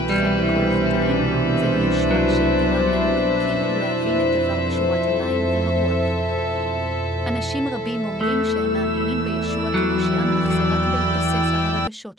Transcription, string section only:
0.00 3.62 E3 medium
0.00 5.21 B4 medium
0.00 9.09 E5 medium
0.00 1.18 G5 medium
0.24 7.69 C5 medium
0.42 5.21 D4 medium
4.63 9.17 A4 medium
7.73 11.88 E3 soft
8.09 11.88 E4 medium
9.44 11.88 D5 medium
9.97 11.88 G5 medium

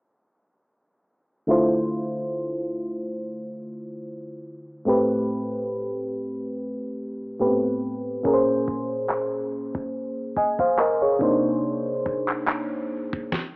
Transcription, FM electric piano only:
1.47 4.82 D3 medium
1.47 4.82 A3 medium
1.47 4.83 E4 medium
1.47 4.83 F4 medium
1.47 4.84 C5 medium
4.85 7.36 A2 medium
4.85 7.36 A3 medium
4.85 7.36 C4 medium
4.85 7.37 G4 medium
4.85 7.38 B4 medium
7.40 8.24 A2 medium
7.40 8.25 A3 soft
7.40 7.48 B3 soft
7.40 8.25 G4 soft
7.40 8.25 B4 medium
7.47 8.28 C4 soft
8.23 11.16 A#2 medium
8.23 11.16 A#3 medium
8.23 11.17 C#4 medium
8.23 10.33 G#4 medium
8.23 8.33 A#4 medium
8.34 10.37 C5 medium
10.37 10.59 D#5 medium
10.37 10.58 G#5 medium
10.60 10.78 C5 medium
10.60 10.78 F5 medium
10.79 11.01 A#4 medium
10.79 11.01 D#5 medium
11.02 11.42 G#4 soft
11.02 11.42 C#5 medium
11.19 13.27 C3 medium
11.19 13.28 A#3 medium
11.19 13.28 D4 medium
11.19 13.29 D#4 medium
11.19 13.29 C5 medium

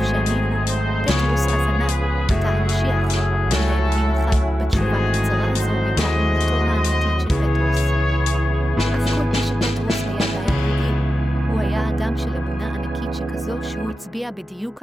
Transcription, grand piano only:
0.00 1.04 G#2 medium
0.00 0.76 A3 medium
0.00 0.77 F#4 medium
0.00 0.77 G#4 medium
0.00 0.80 C5 medium
1.07 2.26 C#3 medium
1.07 1.98 B3 medium
1.07 1.98 F4 medium
1.07 1.99 G#4 medium
1.07 1.99 C#5 medium
2.29 3.20 A3 medium
2.29 3.20 F#4 medium
2.29 3.20 G#4 medium
2.29 3.21 E5 medium
3.51 4.41 A3 medium
3.51 4.42 F#4 medium
3.51 4.42 C#5 medium
3.51 4.42 G#5 medium
4.73 5.94 G#2 medium
4.73 5.65 E3 medium
4.73 5.65 A3 medium
4.73 5.66 F#4 medium
4.73 4.80 A4 medium
4.81 5.69 C5 medium
5.97 6.94 A3 medium
5.97 6.94 E4 medium
5.97 6.95 F#4 medium
5.97 6.95 G#4 medium
7.30 8.73 C#3 soft
7.30 8.37 B3 medium
7.30 8.37 E4 medium
7.30 8.38 G#4 medium
7.30 8.38 C#5 medium
8.77 10.01 B3 medium
8.77 10.01 E4 medium
8.77 10.02 G#4 medium
8.77 10.02 B4 medium
9.31 9.84 G#5 soft
9.88 10.44 E5 soft
10.45 13.93 C#2 medium
10.45 13.89 B3 medium
10.45 13.91 E4 medium
10.50 13.94 G#4 medium
10.50 13.96 C#5 medium

